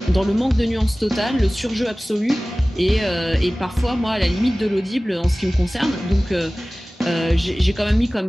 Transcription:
0.08 kick medium
0.08 closed hi-hat soft
0.22 closed hi-hat medium
0.22 tambourine soft
0.37 closed hi-hat medium
0.51 kick loud
0.51 closed hi-hat medium
0.51 tambourine medium
0.66 closed hi-hat medium
0.80 kick medium
0.80 closed hi-hat medium
0.80 tambourine medium
0.97 closed hi-hat medium
1.10 snare loud
1.10 tambourine medium
1.27 closed hi-hat soft
1.39 kick medium
1.39 open hi-hat medium
1.39 tambourine medium
1.56 closed hi-hat medium
1.69 closed hi-hat medium
1.85 closed hi-hat medium
1.98 closed hi-hat medium
1.98 tambourine medium
2.15 closed hi-hat soft
2.29 snare loud
2.29 tambourine loud
2.46 closed hi-hat soft
2.59 kick medium
2.59 closed hi-hat medium
2.59 tambourine soft
2.75 closed hi-hat medium
2.89 kick loud
2.89 snare loud
2.89 crash medium
3.34 kick loud
3.34 snare loud
3.77 kick loud
3.77 snare loud
4.22 kick loud
4.22 snare loud
4.22 crash medium
5.24 kick loud
5.24 crash loud
5.24 tambourine medium
5.39 closed hi-hat medium
5.52 kick medium
5.52 closed hi-hat medium
5.52 tambourine medium
5.68 closed hi-hat medium
5.83 snare loud
5.83 tambourine medium
5.98 closed hi-hat soft
6.11 kick medium
6.11 open hi-hat medium
6.11 tambourine medium
6.27 closed hi-hat medium
6.41 closed hi-hat medium
6.41 tambourine soft
6.57 snare soft
6.57 closed hi-hat medium
6.71 closed hi-hat medium
6.71 tambourine medium
6.87 closed hi-hat medium
7.00 snare loud
7.00 tambourine medium
7.17 closed hi-hat soft
7.30 kick medium
7.30 closed hi-hat medium
7.46 closed hi-hat soft
7.59 kick loud
7.59 closed hi-hat medium
7.59 tambourine medium
7.75 closed hi-hat medium
7.88 kick medium
7.88 closed hi-hat medium
7.88 tambourine medium
8.05 closed hi-hat medium

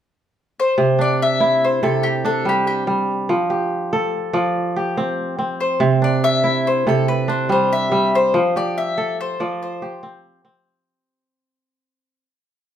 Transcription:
0.60 1.01 C5 medium
0.78 1.82 C3 medium
0.99 2.24 D4 medium
0.99 1.22 D5 medium
1.22 1.64 E5 medium
1.40 2.97 E4 medium
1.64 1.83 C5 medium
1.83 3.34 C3 medium
1.83 3.15 A4 medium
1.83 2.05 A4 medium
2.03 2.23 G4 medium
2.25 3.93 D4 medium
2.25 2.47 A4 medium
2.45 2.86 G3 medium
2.45 2.66 G4 medium
2.67 3.11 G4 medium
2.87 3.34 G3 medium
3.29 4.32 F3 medium
3.50 4.76 G4 medium
3.93 5.25 A4 medium
4.33 5.86 F3 medium
4.33 5.45 D5 medium
4.76 6.18 G4 medium
4.97 5.38 C4 medium
5.39 7.19 C4 medium
5.60 6.04 C5 medium
5.80 6.86 C3 medium
6.02 7.28 D4 medium
6.02 6.25 D5 medium
6.24 6.67 E5 loud
6.44 8.00 E4 medium
6.67 6.88 C5 medium
6.87 8.39 C3 medium
6.87 8.19 A4 medium
6.87 7.08 A4 medium
7.08 7.29 B4 medium
7.28 8.96 D4 medium
7.28 7.51 C5 medium
7.49 7.90 G3 medium
7.49 7.72 C5 medium
7.73 8.15 E5 medium
7.92 8.39 G3 medium
8.15 8.56 C5 medium
8.34 9.39 F3 medium
8.56 9.82 G4 medium
8.56 8.78 D5 medium
8.78 9.16 E5 medium
8.98 10.29 A4 medium
9.21 9.61 C5 medium
9.40 10.92 F3 medium
9.40 10.51 D5 medium
9.63 10.42 C5 medium
9.82 11.23 G4 medium
10.03 10.44 C4 medium
10.45 12.25 C4 medium

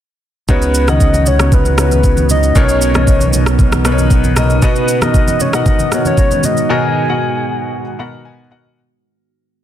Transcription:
0.48 2.52 C#2 medium
0.48 2.53 C#3 medium
0.48 0.80 C#3 loud
0.48 2.53 G#3 medium
0.48 8.72 B3 medium
0.48 0.80 B3 medium
0.48 0.80 D#4 medium
0.48 2.53 F#4 medium
0.48 0.80 F#4 medium
0.48 0.91 B4 medium
0.48 0.80 C#5 loud
0.48 kick loud
0.48 low conga medium
0.48 shaker medium
0.62 shaker medium
0.74 shaker medium
0.88 1.29 C#3 medium
0.88 1.29 D#3 medium
0.88 1.29 B3 medium
0.88 1.29 F#4 medium
0.88 1.29 D#5 loud
0.88 1.29 F#5 medium
0.88 cross-stick medium
0.88 high conga medium
0.88 shaker medium
1.00 kick medium
1.00 shaker medium
1.14 high conga medium
1.14 shaker medium
1.26 1.55 C#5 loud
1.26 low conga medium
1.26 shaker loud
1.39 1.71 C#3 medium
1.39 1.71 B3 medium
1.39 1.71 D#4 medium
1.39 1.71 F#4 medium
1.39 1.71 C#5 medium
1.39 cross-stick loud
1.39 shaker medium
1.52 1.79 B4 loud
1.52 kick loud
1.52 low conga medium
1.52 shaker medium
1.65 high conga medium
1.65 shaker medium
1.78 2.40 C#3 medium
1.78 2.41 B3 medium
1.78 2.41 D#4 medium
1.78 1.85 E4 medium
1.78 2.27 B4 loud
1.78 2.41 C#5 medium
1.78 cross-stick loud
1.78 shaker medium
1.85 2.44 F#4 medium
1.91 high conga medium
1.91 shaker medium
2.04 kick medium
2.04 shaker medium
2.17 high conga medium
2.17 shaker soft
2.29 2.58 D#5 loud
2.29 low conga medium
2.29 shaker medium
2.43 shaker soft
2.55 4.58 B1 medium
2.55 2.87 B2 loud
2.55 4.60 C#3 medium
2.55 2.87 B3 medium
2.55 4.60 D#4 medium
2.55 2.87 D#4 medium
2.55 4.60 A#4 medium
2.55 2.87 A#4 medium
2.55 2.87 C#5 loud
2.55 3.60 C#5 medium
2.55 kick loud
2.55 low conga medium
2.55 shaker medium
2.69 shaker medium
2.81 shaker medium
2.94 3.67 B2 medium
2.94 3.67 B3 medium
2.94 3.67 D#4 medium
2.94 3.67 A#4 medium
2.94 3.68 D#5 medium
2.94 cross-stick medium
2.94 high conga medium
2.94 shaker soft
3.07 kick medium
3.07 shaker medium
3.21 high conga medium
3.21 shaker medium
3.33 low conga medium
3.33 shaker loud
3.46 cross-stick loud
3.46 shaker medium
3.59 kick loud
3.59 low conga medium
3.59 shaker medium
3.72 cross-stick loud
3.72 high conga medium
3.72 shaker medium
3.85 4.27 B2 medium
3.85 4.27 B3 medium
3.85 4.27 D#4 medium
3.85 4.27 A#4 medium
3.85 3.92 B4 medium
3.85 cross-stick loud
3.85 shaker medium
3.92 4.30 C#5 medium
3.98 high conga medium
3.98 shaker medium
4.10 kick medium
4.10 shaker medium
4.24 high conga medium
4.24 shaker soft
4.36 4.57 B2 medium
4.36 4.58 B3 medium
4.36 4.58 D#4 medium
4.36 4.58 A#4 medium
4.36 4.58 D#5 medium
4.36 cross-stick medium
4.36 low conga medium
4.36 shaker loud
4.50 shaker soft
4.62 4.94 B2 loud
4.62 8.72 D#3 medium
4.62 8.72 G#3 medium
4.62 4.94 B3 medium
4.62 8.72 F#4 medium
4.62 4.94 F#4 medium
4.62 4.94 B4 medium
4.62 5.00 B4 medium
4.62 4.94 D#5 loud
4.62 kick loud
4.62 low conga medium
4.62 shaker medium
4.76 shaker medium
4.88 shaker medium
5.02 5.43 B2 medium
5.02 5.43 B3 medium
5.02 5.43 F#4 medium
5.02 5.43 A#4 medium
5.02 5.43 D#5 medium
5.02 5.43 D#5 loud
5.02 cross-stick medium
5.02 high conga medium
5.02 shaker medium
5.14 kick medium
5.14 shaker medium
5.28 high conga medium
5.28 shaker medium
5.40 5.54 C#5 medium
5.40 low conga medium
5.40 shaker loud
5.53 5.84 B2 medium
5.53 5.85 B3 medium
5.53 5.85 F#4 medium
5.53 5.85 A#4 medium
5.53 6.02 D#5 loud
5.53 5.85 F#5 medium
5.53 cross-stick loud
5.53 shaker medium
5.66 kick loud
5.66 low conga medium
5.66 shaker medium
5.79 high conga medium
5.79 shaker medium
5.92 6.54 B2 medium
5.92 6.54 B3 medium
5.92 6.55 F#4 medium
5.92 6.55 A#4 medium
5.92 6.55 C#5 medium
5.92 cross-stick medium
5.92 shaker medium
6.05 6.46 C#5 loud
6.05 high conga medium
6.05 shaker medium
6.17 kick medium
6.17 shaker medium
6.31 high conga medium
6.31 shaker soft
6.43 6.72 D#5 loud
6.43 low conga medium
6.43 shaker loud
6.57 shaker soft
6.69 7.01 B2 loud
6.69 7.01 B3 medium
6.69 7.01 F#4 medium
6.69 7.01 A#4 medium
6.69 7.01 D#5 loud
6.69 8.25 G#5 loud
7.09 7.81 B2 medium
7.09 7.81 B3 medium
7.09 7.81 F#4 medium
7.09 7.81 A#4 medium
7.09 7.81 F#5 medium
7.99 8.41 B2 medium
7.99 8.41 B3 medium
7.99 8.41 F#4 medium
7.99 8.41 A#4 medium
7.99 8.41 F#5 medium
7.99 8.23 B5 medium
8.25 8.49 G#5 medium
8.51 8.71 B2 medium
8.51 8.72 B3 medium
8.51 8.72 F#4 medium
8.51 8.72 A#4 medium
8.51 8.75 D#5 medium
8.51 8.72 F#5 medium

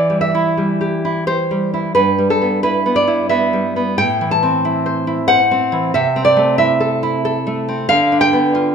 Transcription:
0.00 1.92 E3 medium
0.00 0.20 D5 medium
0.10 0.56 G3 soft
0.21 1.04 E5 medium
0.35 1.04 E4 soft
0.57 1.50 G3 soft
0.81 1.26 G4 soft
1.05 1.27 E4 soft
1.27 1.96 G4 soft
1.27 1.73 C5 medium
1.51 1.97 G3 soft
1.74 1.94 E4 soft
1.95 3.94 G2 medium
1.95 2.28 B4 medium
2.19 3.20 G3 soft
2.30 2.63 A4 medium
2.42 2.64 B3 soft
2.63 3.06 E4 soft
2.63 2.95 B4 medium
2.86 3.29 B3 soft
2.96 3.29 D5 medium
3.07 3.98 E4 soft
3.29 3.75 B3 soft
3.29 3.95 E5 medium
3.53 3.98 G3 soft
3.76 3.99 B3 soft
3.98 5.90 A2 medium
3.98 4.31 G5 loud
4.21 5.19 E3 soft
4.31 5.26 A5 medium
4.43 5.40 C4 soft
4.65 5.06 E4 medium
4.86 5.28 C5 soft
5.07 5.93 E4 medium
5.28 5.93 C5 medium
5.28 5.90 F#5 loud
5.51 5.94 C4 medium
5.72 5.94 E3 soft
5.94 7.87 C3 medium
5.94 6.24 E5 medium
6.16 7.14 C4 medium
6.25 6.57 D5 medium
6.37 7.36 A3 medium
6.58 7.02 E4 medium
6.58 6.90 E5 medium
6.80 7.24 A4 medium
7.03 7.88 E4 medium
7.25 7.90 A4 medium
7.47 7.90 A3 medium
7.68 7.90 C4 medium
7.89 8.75 D3 medium
7.89 8.20 F5 loud
8.12 8.54 D4 soft
8.21 8.75 G5 loud
8.33 8.75 B3 medium
8.55 8.75 F4 medium

